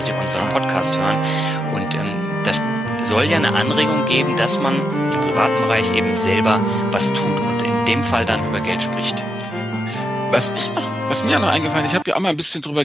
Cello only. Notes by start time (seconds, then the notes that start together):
Already playing: C3
0.39 C3
0.80 D#3
1.62 D3
1.83 D#3
2.03 F3
2.24 D#3
2.44 D3
2.65 C3
2.85 A#2
3.06 G2
3.27 A2
3.68 A#2
3.89 C3
4.09 D3
4.30 D#3
4.51 F3
4.71 D#3
4.92 D3
5.13 C3
5.33 A#2
5.55 A2
5.75 F#2
6.16 G2
6.36 A2
6.58 A#2
7.00 C3
7.20 D3
7.41 A#2
7.62 A2
7.83 G2
8.04 F2
8.25 D3
8.67 C3
9.09 A#2
9.51 A2
9.93 C3
10.35 A#2
10.76 A2
11.18 G2
11.60 A#2